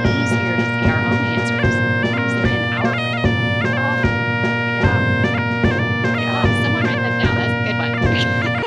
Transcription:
0.00 8.63 A#2 medium
0.00 8.63 A#3 medium
0.04 1.59 A#4 medium
0.04 concert bass drum medium
0.04 snare loud
0.18 snare soft
0.31 snare medium
0.45 snare soft
0.58 snare medium
0.85 concert bass drum medium
0.85 snare loud
1.11 snare medium
1.24 snare soft
1.37 snare medium
1.51 snare soft
1.59 2.03 C5 loud
1.59 1.63 D5 loud
1.64 concert bass drum medium
1.64 snare loud
2.03 2.13 D5 medium
2.03 snare medium
2.13 2.18 F5 medium
2.18 2.45 A#4 medium
2.31 snare soft
2.44 2.77 D5 loud
2.44 concert bass drum medium
2.44 snare medium
2.77 2.85 D5 medium
2.77 2.81 F5 medium
2.84 2.93 C5 medium
2.84 snare medium
2.93 2.98 F5 loud
2.98 3.13 D#5 loud
3.11 3.17 F5 medium
3.11 snare soft
3.17 3.25 D#5 medium
3.24 3.61 D5 loud
3.24 concert bass drum medium
3.24 snare loud
3.61 3.73 C5 medium
3.61 3.65 F5 medium
3.61 snare medium
3.73 4.03 C5 loud
3.73 3.77 D5 loud
3.91 snare soft
4.03 4.84 A#4 medium
4.03 concert bass drum medium
4.03 snare loud
4.44 snare medium
4.83 5.24 C5 loud
4.83 concert bass drum medium
4.83 snare loud
5.24 5.35 D5 medium
5.24 snare medium
5.35 5.65 A#4 medium
5.35 5.38 F5 medium
5.51 snare soft
5.64 5.71 D5 loud
5.64 concert bass drum medium
5.64 snare loud
5.71 5.79 C5 medium
5.79 6.05 D5 medium
6.04 6.15 C5 medium
6.04 snare medium
6.15 6.45 D#5 loud
6.15 6.18 F5 loud
6.31 snare soft
6.44 6.82 D5 loud
6.44 concert bass drum medium
6.44 snare loud
6.82 6.94 C5 medium
6.82 6.85 F5 medium
6.82 snare medium
6.94 6.98 D5 medium
6.98 7.25 C5 medium
7.10 snare soft
7.23 7.94 A#4 medium
7.23 concert bass drum medium
7.23 snare loud
7.94 8.06 D5 medium
7.94 7.97 F5 medium
8.04 8.42 C5 loud
8.04 concert bass drum medium
8.04 snare loud
8.42 8.46 F5 medium
8.46 8.55 D5 medium
8.55 8.63 A#4 medium
8.55 8.58 F5 medium

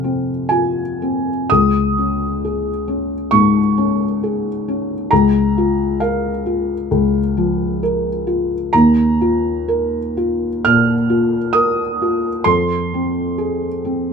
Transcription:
0.00 0.31 C3 soft
0.00 0.04 C4 soft
0.00 0.80 C4 soft
0.00 0.51 F4 soft
0.00 0.49 F5 medium
0.49 1.30 F4 medium
0.49 1.49 G#5 medium
1.02 1.50 C4 soft
1.50 3.28 C#2 medium
1.50 3.31 D#6 medium
1.98 2.69 C#4 soft
2.45 3.14 G#4 soft
2.88 3.58 C#4 medium
3.31 4.03 G#2 medium
3.31 5.11 C#6 medium
3.78 4.48 C#4 medium
4.23 4.94 G#4 medium
4.68 5.12 C#4 medium
5.11 6.88 C#2 medium
5.11 6.01 A#5 medium
5.58 6.28 F4 medium
6.00 6.73 A#4 soft
6.00 7.81 F5 medium
6.46 7.18 F4 soft
6.91 8.69 C#2 medium
7.37 8.09 F3 medium
7.83 8.55 A#4 medium
8.27 8.72 F4 medium
8.73 10.61 D#2 medium
8.73 10.64 A#5 medium
9.21 9.97 F4 medium
9.68 10.46 A#4 medium
10.17 10.93 F4 medium
10.65 11.37 A#2 medium
10.65 11.54 F6 loud
11.10 11.81 F4 medium
11.53 12.27 A#4 medium
11.53 12.45 D#6 loud
12.02 12.47 F4 medium
12.44 14.13 F2 medium
12.44 14.13 C6 loud
12.94 13.67 C4 medium
13.38 14.12 G#4 medium
13.85 14.13 C4 medium

